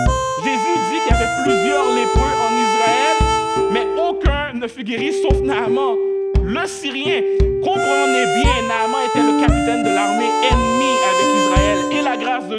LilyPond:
<<
  \new Staff \with { instrumentName = "Harmonica" } { \time 12/8 \key a \dorian \tempo 4. = 57 c''8 a'4 f''8 f''8 a'8 a'2. | r1 r4 f''4 | c''8 a'4 f''8 f''8 a'8 c''2. | }
  \new Staff \with { instrumentName = "Steel-string acoustic guitar" } { \clef bass \time 12/8 \key a \dorian << { r4 e'4 g'2 e'4 g'4 | r4 g'4 g'2 g'4 g'4 | r4 d'4 fis'2 d'4 fis'4 | } \\ { a,4 r8 a,4 r8 a,4 r8 a,4 r8 | a,4 r8 a,4 r8 a,4 r8 a,4 r8 | d4 r8 d4 r8 d4 r8 d4 r8 | } >> }
  \new DrumStaff \with { instrumentName = "Drums" } \drummode { \time 12/8 bd4. bd4. bd4. bd4. | bd4. bd4. bd4. bd4. | bd4. bd4. bd4. bd4. | }
>>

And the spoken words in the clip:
Jésus dit qu'il y avait plusieurs lépreux en Israël, mais aucun ne fut guéri, sauf Naaman, le Syrien. Comprenez bien, Naaman était le capitaine de l'armée ennemie avec Israël et la grâce de